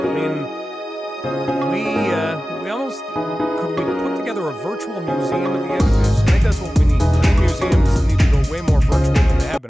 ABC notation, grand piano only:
X:1
M:4/4
L:1/16
Q:"Swing 16ths" 1/4=125
K:Gblyd
V:1 name="Grand piano"
[G,DFGB]2 z8 [D,DFAc] z [D,DFAc]2 z [DFAd] | [A,,CEAB]2 z8 [=E,^D=E^G=B] z [DEGB]2 z [_G,_DF_Gd] | [G,DFGB]2 z8 [D,DFAc] z [D,DFAc]2 z [DFAd] | [A,,CEAB]2 z8 [=E,^D=E^G=B] z [DEGB]2 z [_G,_DF_Gd] |
[G,DFGB]2 z8 [D,DFAc] z [D,DFAc]2 z [DFAd] |]